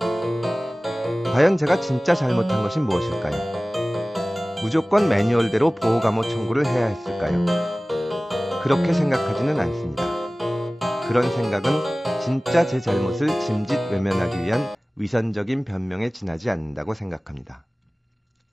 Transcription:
0.01 A2 A3 F4
0.22 A#2
0.43 C3 D#4
0.84 A2 C#4
1.04 A#2
1.25 C3 C4
1.67 C#3 A#3 C#4
2.08 G#3
2.29 F#3
2.49 C3 C4
2.91 A#2 C5
3.12 G#2
3.32 G2 F5
3.54 G#2
3.74 A#2 D#5
3.94 G#2
4.15 G2 E4 E5
4.36 F5
4.57 G5
4.98 G2 G4 E5
5.19 F5
5.40 G5
5.82 C3 E4 E5
6.02 F5
6.23 A#2 G5
6.64 G#2 F4 G#5
7.06 G2
7.27 F2
7.47 G#2 C4 D#4 C5
7.90 D#2 A#3
8.11 G#3
8.31 G2 A#3 D#5
8.51 C4
8.72 F2 C#4
8.93 D#4
9.14 G2 E4 G4 E5
9.35 G#2
9.56 A#2
9.98 G#2 C4 F4 F5
10.40 A#2 G#3
10.81 C3 C4 D#4 G#5
11.02 F4
11.23 C#3 A#3 G4
11.44 G#4
11.64 D#3 C4 G4 G5
11.85 C#4
12.05 C3 D#4 G#4
12.46 B2 C#4 F#4 F#5
12.87 A#2 B3
13.28 G#2 F4 G#4 F5
13.70 B2 D#4
14.11 A#2 F4 D5
14.31 F#4
14.53 G#2 G#4

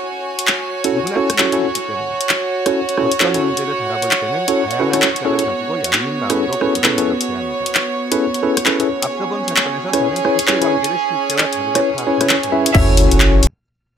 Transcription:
Already playing: F#4 C#5 G#5
0.39 closed hi-hat
0.47 clap
0.84 C#4 E4 F#4 A4 C#5, closed hi-hat
1.07 closed hi-hat
1.16 C#4 E4 F#4 A4 C#5
1.30 cross-stick, closed hi-hat
1.38 C#4 E4 F#4 A4 C#5, clap
1.52 C#4 E4 F#4 A4 C#5, closed hi-hat
1.75 closed hi-hat
2.21 closed hi-hat
2.29 clap
2.66 C#4 E4 F#4 A4 C#5 F#5, cross-stick, closed hi-hat
2.89 closed hi-hat
2.97 C#4 E4 F#4 A4 C#5, cross-stick
3.12 closed hi-hat
3.20 C#4 E4 F#4 A4 C#5, clap
3.34 C#4 E4 F#4 A4 C#5, closed hi-hat
3.57 closed hi-hat
4.02 closed hi-hat
4.11 clap
4.48 C#4 E4 F#4 A4 C#5, closed hi-hat
4.71 closed hi-hat
4.79 C#4 E4 F#4 A4 B4
4.93 C#4 E4 F#4 A4 C#5, cross-stick, closed hi-hat
5.02 clap
5.16 closed hi-hat
5.25 B3 C#4 E4 G#4 A4 C#5
5.39 closed hi-hat
5.84 closed hi-hat
5.93 clap
6.30 C#4 E4 G#4 A4 B4, cross-stick, closed hi-hat
6.53 closed hi-hat
6.61 C#4 E4 G#4 A4 B4, cross-stick
6.75 closed hi-hat
6.84 C#4 E4 G#4 A4 B4, clap
6.98 C#4 E4 G#4 A4 B4, closed hi-hat
7.21 closed hi-hat
7.66 closed hi-hat
7.75 clap
8.12 C#4 E4 G#4 A4 B4, closed hi-hat
8.34 closed hi-hat
8.43 C#4 E4 G#4 A4 B4
8.57 cross-stick, closed hi-hat
8.65 C#4 E4 G#4 A4 B4, clap
8.80 C#4 E4 G#4 A4 B4, closed hi-hat
8.88 C#4
9.02 closed hi-hat
9.12 G#4
9.48 closed hi-hat
9.56 clap
9.93 C#4 E4 G#4 B4 C#5, cross-stick, closed hi-hat
10.16 closed hi-hat
10.25 C#4 E4 G#4 B4 C#5, cross-stick
10.39 closed hi-hat
10.47 C#4 E4 G#4 B4 C#5, clap
10.61 C#4 E4 G#4 B4 C#5, closed hi-hat
10.84 closed hi-hat
11.30 closed hi-hat
11.38 clap
11.53 closed hi-hat
11.75 C#4 E4 G#4 B4 C#5, cross-stick, closed hi-hat
11.98 closed hi-hat
12.07 C#4 E4 G#4 B4 C#5
12.21 C#4 E4 G#4 B4 C#5, cross-stick, closed hi-hat
12.29 clap
12.43 closed hi-hat
12.52 C#4 E4 G#4 B4 E5
12.66 closed hi-hat
12.74 F#1 C#4 E4 F#4 A4 C#5 E5, kick, crash, sub drop
12.97 open hi-hat
13.11 F#1, closed hi-hat
13.20 clap
13.35 G#5
13.43 F#1, open hi-hat

